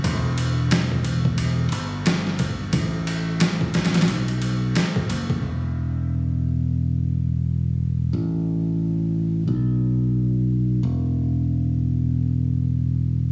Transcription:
0.04 1.70 E1 loud
0.04 kick loud
0.04 ride medium
0.38 ride medium
0.71 snare loud
0.71 ride medium
0.91 kick medium
1.04 ride medium
1.25 kick loud
1.38 ride medium
1.72 2.71 G1 medium
1.72 ride medium
2.06 snare loud
2.06 ride medium
2.27 snare medium
2.39 kick medium
2.39 ride medium
2.73 4.06 A1 loud
2.73 kick loud
2.73 ride medium
3.07 ride medium
3.40 snare loud
3.40 ride medium
3.61 kick medium
3.74 snare medium
3.74 ride medium
3.85 snare medium
3.85 ride medium
3.94 snare medium
3.94 ride medium
4.01 snare medium
4.01 ride medium
4.08 4.73 B1 loud
4.08 ride medium
4.28 ride soft
4.42 ride medium
4.75 snare loud
4.75 ride medium
4.96 kick medium
5.09 5.40 F#1 loud
5.09 ride medium
5.30 kick medium
5.43 8.10 E1 medium
8.13 9.45 A1 medium
9.48 10.80 B1 medium
10.83 13.31 E1 medium

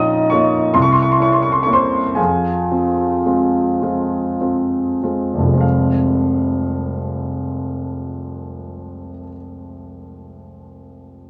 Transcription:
0.00 0.76 A#1 medium
0.00 0.27 C#4 soft
0.00 0.75 D#4 medium
0.00 0.27 F4 soft
0.00 0.27 D#5 medium
0.00 0.27 A#5 medium
0.00 0.31 D#6 medium
0.30 0.70 A#3 soft
0.30 0.70 C#4 soft
0.30 0.70 F4 soft
0.30 0.70 C#5 soft
0.30 0.73 C#6 medium
0.74 1.17 C2 medium
0.74 1.77 E4 medium
0.74 0.83 C6 medium
0.82 0.92 C#6 medium
0.92 1.02 C6 medium
1.02 1.12 C#6 medium
1.12 1.22 C6 medium
1.18 1.61 C#4 soft
1.18 1.61 E4 soft
1.18 1.32 C#6 medium
1.32 1.42 C6 medium
1.42 1.53 C#6 medium
1.52 1.63 C6 medium
1.63 2.13 A#3 soft
1.63 2.13 C#4 soft
1.63 2.13 E4 soft
1.63 1.74 C#6 medium
1.73 2.14 C5 soft
1.73 2.16 C6 medium
2.15 2.69 F2 soft
2.15 4.68 F4 medium
2.15 3.78 G#4 soft
2.15 3.78 F5 soft
2.15 3.82 G#5 medium
2.71 3.22 C4 soft
2.71 3.22 F4 soft
3.25 3.78 G#3 soft
3.25 3.78 C4 soft
3.25 3.79 F4 soft
3.82 4.36 G#3 soft
3.82 4.37 C4 soft
3.82 4.37 F4 soft
4.41 4.98 C4 soft
4.41 4.98 F4 soft
5.03 5.46 G#3 soft
5.03 5.51 C4 soft
5.03 5.56 F4 soft
5.34 9.08 F1 soft
5.39 9.13 C2 soft
5.43 9.18 F3 soft
5.48 9.23 G#3 soft
5.53 9.27 C4 soft
5.57 9.32 F4 soft
5.57 9.35 F5 soft

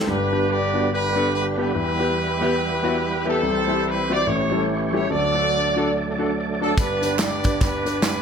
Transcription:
0.00 0.30 G5 medium
0.07 1.71 G1 medium
0.07 1.71 G2 medium
0.07 1.73 D3 medium
0.07 4.22 G3 medium
0.07 3.39 B3 medium
0.07 0.87 D4 medium
0.07 4.22 G4 medium
0.07 0.49 G4 medium
0.07 1.73 B4 medium
0.07 0.49 B4 loud
0.32 0.42 B3 medium
0.32 0.43 D4 medium
0.32 0.43 G4 medium
0.50 0.91 G4 medium
0.50 0.91 B4 medium
0.50 0.92 D5 loud
0.74 0.84 B3 medium
0.74 0.85 D4 medium
0.74 0.85 F#4 medium
0.92 1.72 D4 medium
0.92 1.59 G4 medium
0.92 1.31 B4 loud
1.15 1.26 B3 medium
1.15 1.27 D4 medium
1.15 1.27 A4 medium
1.34 1.45 B4 loud
1.58 1.68 B3 medium
1.58 1.69 D4 medium
1.58 3.23 E4 medium
1.58 1.69 G4 medium
1.58 3.23 G4 medium
1.58 3.23 B4 loud
1.75 3.38 E2 medium
1.75 5.06 E3 medium
1.75 3.38 E3 medium
1.75 3.41 B4 medium
1.99 2.10 B3 medium
1.99 2.10 E4 medium
1.99 2.11 G4 medium
2.41 2.52 B3 loud
2.41 2.52 E4 medium
2.41 2.53 G4 loud
2.83 2.94 B3 medium
2.83 2.94 E4 medium
2.83 2.95 F#4 loud
3.25 3.36 B3 medium
3.25 4.06 C4 medium
3.25 3.36 E4 medium
3.25 4.06 E4 medium
3.25 3.37 G4 loud
3.25 3.86 A4 loud
3.42 4.22 C2 medium
3.42 4.22 C3 medium
3.42 4.26 C4 medium
3.42 4.25 C5 medium
3.68 3.78 C4 medium
3.68 3.78 E4 medium
3.68 3.79 G4 medium
3.86 4.11 B4 loud
4.10 4.20 C4 medium
4.10 4.20 E4 medium
4.10 4.21 F#4 medium
4.10 4.27 D5 loud
4.26 5.06 A1 medium
4.26 5.06 A2 medium
4.26 6.75 A3 medium
4.26 5.09 C#4 medium
4.26 5.06 E4 medium
4.26 5.06 G4 medium
4.26 5.09 G4 medium
4.26 5.09 C#5 medium
4.26 4.64 C#5 loud
4.51 4.62 G3 medium
4.51 4.62 A3 medium
4.51 4.62 C#4 medium
4.51 4.62 E4 medium
4.51 4.62 A4 medium
4.93 5.03 G3 medium
4.93 5.04 A3 medium
4.93 5.04 C#4 medium
4.93 5.04 E4 medium
4.93 5.04 G4 medium
4.93 5.09 C#5 loud
5.10 6.74 D2 medium
5.10 6.74 D3 medium
5.10 6.76 F#3 medium
5.10 8.21 D4 medium
5.10 5.90 F#4 medium
5.10 6.76 A4 medium
5.10 5.90 A4 medium
5.10 8.21 D5 medium
5.10 5.94 D5 loud
5.34 5.45 D4 medium
5.34 5.46 F#4 medium
5.34 5.46 A4 medium
5.76 5.87 D4 medium
5.76 5.87 F#4 medium
5.76 5.88 A4 loud
6.18 6.29 D4 loud
6.18 6.29 F#4 medium
6.18 6.30 A4 loud
6.61 6.71 D4 medium
6.61 6.72 F#4 medium
6.61 6.77 A4 loud
6.61 6.72 A4 medium
6.77 8.21 G1 medium
6.77 8.21 G2 medium
6.77 8.21 G3 medium
6.77 8.21 B3 medium
6.77 7.58 D4 medium
6.77 7.18 G4 medium
6.77 8.21 B4 medium
6.77 7.19 B4 loud
6.77 kick loud
6.77 closed hi-hat loud
6.77 tambourine medium
7.02 7.13 D4 medium
7.02 7.13 G4 medium
7.02 7.13 B4 medium
7.02 closed hi-hat medium
7.02 tambourine medium
7.19 7.60 G4 medium
7.19 7.60 B4 medium
7.19 7.62 D5 loud
7.19 snare loud
7.19 clap loud
7.19 closed hi-hat medium
7.19 tambourine loud
7.44 7.54 D4 medium
7.44 7.55 G4 medium
7.44 7.55 B4 medium
7.44 kick medium
7.44 closed hi-hat medium
7.44 tambourine medium
7.61 8.21 D4 medium
7.61 8.21 G4 medium
7.61 8.01 B4 loud
7.61 kick loud
7.61 clap medium
7.61 closed hi-hat loud
7.61 tambourine medium
7.86 7.96 D4 medium
7.86 7.97 G4 medium
7.86 7.97 B4 medium
7.86 closed hi-hat medium
7.86 tambourine medium
8.02 8.21 B4 loud
8.02 snare loud
8.02 clap loud
8.02 closed hi-hat loud
8.02 tambourine loud

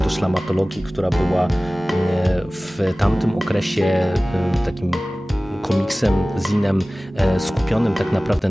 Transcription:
0.00 0.31 D#2 medium
0.00 1.11 D#3 medium
0.00 1.14 G#3 medium
0.00 1.14 A#3 medium
0.00 1.14 C4 medium
0.00 1.14 F#4 medium
0.00 1.14 C5 loud
0.37 cross-stick medium
0.37 closed hi-hat medium
0.72 closed hi-hat medium
1.11 1.45 F2 loud
1.11 2.39 D#3 medium
1.11 2.39 F3 medium
1.11 2.39 A3 medium
1.11 2.40 C4 medium
1.11 kick loud
1.11 closed hi-hat medium
1.15 2.41 F4 medium
1.15 1.91 C5 medium
1.50 2.43 F2 loud
1.50 kick medium
1.50 closed hi-hat medium
1.89 3.80 A4 medium
1.89 cross-stick loud
1.89 closed hi-hat medium
2.25 kick medium
2.25 closed hi-hat medium
2.68 closed hi-hat medium
2.87 cross-stick soft
3.01 3.35 A2 medium
3.01 3.98 D#3 medium
3.01 3.98 F3 medium
3.01 3.99 A3 medium
3.01 3.99 C4 medium
3.01 4.00 F4 medium
3.01 kick loud
3.01 closed hi-hat medium
3.41 cross-stick loud
3.41 closed hi-hat medium
3.76 closed hi-hat medium
3.81 4.94 G#4 medium
4.00 4.18 F2 medium
4.15 4.67 A#2 loud
4.15 4.23 C3 medium
4.15 5.43 G#3 medium
4.15 5.43 A#3 medium
4.15 5.44 C4 medium
4.15 5.44 F4 medium
4.15 kick loud
4.15 closed hi-hat medium
4.21 5.46 C#3 medium
4.54 kick medium
4.54 closed hi-hat medium
4.93 5.70 A#4 medium
4.93 cross-stick loud
4.93 closed hi-hat medium
5.14 5.20 G#2 soft
5.29 5.96 G#2 medium
5.29 kick medium
5.29 closed hi-hat medium
5.70 5.92 C#5 medium
5.70 closed hi-hat medium
5.90 6.08 C5 medium
5.90 cross-stick soft
6.05 6.39 F2 medium
6.05 7.02 C#3 medium
6.05 7.02 G#3 medium
6.05 7.03 A#3 medium
6.05 7.03 C4 medium
6.05 6.15 F#4 medium
6.05 7.21 A#4 medium
6.05 kick loud
6.05 closed hi-hat medium
6.15 7.07 G#4 medium
6.45 cross-stick loud
6.45 closed hi-hat medium
6.80 closed hi-hat medium
7.19 7.52 D#2 loud
7.19 8.39 D#3 medium
7.19 8.39 F#3 medium
7.19 8.39 A#3 medium
7.19 8.39 C#4 medium
7.19 7.99 A#4 medium
7.19 kick loud
7.19 closed hi-hat medium
7.23 8.39 F5 medium
7.57 8.39 D#2 medium
7.57 kick medium
7.57 closed hi-hat medium
7.96 8.39 F#4 medium
7.96 cross-stick loud
7.96 closed hi-hat medium
8.32 kick medium
8.32 closed hi-hat medium

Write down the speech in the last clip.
do szlamatologii, która była w tamtym okresie takim komiksem, zinem e, skupionym tak naprawdę